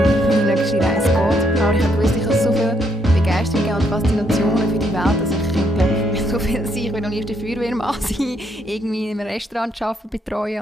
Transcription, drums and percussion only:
0.05 kick, snare
0.30 cross-stick, snare
0.55 snare
0.80 kick, snare
1.05 kick, cross-stick, snare
1.30 snare
1.55 snare
1.79 kick, snare
2.04 kick, cross-stick, snare
2.30 snare
2.55 snare
2.80 kick, snare
3.04 kick, cross-stick, snare
3.30 snare
3.54 cross-stick, snare
3.79 kick, snare
4.04 kick, snare
4.30 cross-stick, snare
4.55 snare
4.80 kick, snare
5.05 kick, cross-stick, snare
5.30 snare
5.55 snare
5.80 kick, crash

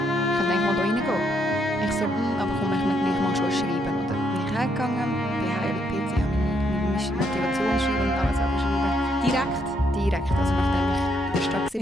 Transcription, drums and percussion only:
6.17 kick, floor tom, crash
7.20 snare
7.72 floor tom
7.97 floor tom
8.23 kick
9.27 snare
9.78 floor tom
10.05 floor tom
10.31 floor tom
11.34 snare

